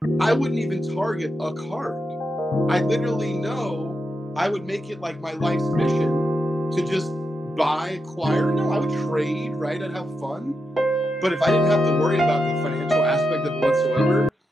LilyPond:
<<
  \new Staff \with { instrumentName = "Grand piano" } { \time 4/4 \key ees \mixolydian \tempo 4 = 84 r1 | r1 | r1 | r2. c''4 |
ees''4 f''4 ees''4 c''4 | }
  \new Staff \with { instrumentName = "Synth keys" } { \time 4/4 \key ees \mixolydian << { r2 r8 <c'' f''>8 <c'' g''>16 <bes' ees''>8 r16 | r1 | r1 | r1 |
r1 | } \\ { <ees bes f' g' c''>2.~ <ees bes f' g' c''>8 <des aes ees' f' c''>8~ | <des aes ees' f' c''>2.~ <des aes ees' f' c''>8 <des aes ees' f' c''>8 | <ees bes f' g' c''>2.~ <ees bes f' g' c''>8 <des aes ees' f' c''>8~ | <des aes ees' f' c''>2.~ <des aes ees' f' c''>8 r8 |
<ees bes f' g' c''>4. r2 <des aes ees' fes' f' c''>8 | } >> }
>>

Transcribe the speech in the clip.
I wouldn't even target a card. I literally know I would make it like my life's mission to just buy, acquire. No, I would trade, right? I'd have fun. But if I didn't have to worry about the financial aspect of it whatsoever,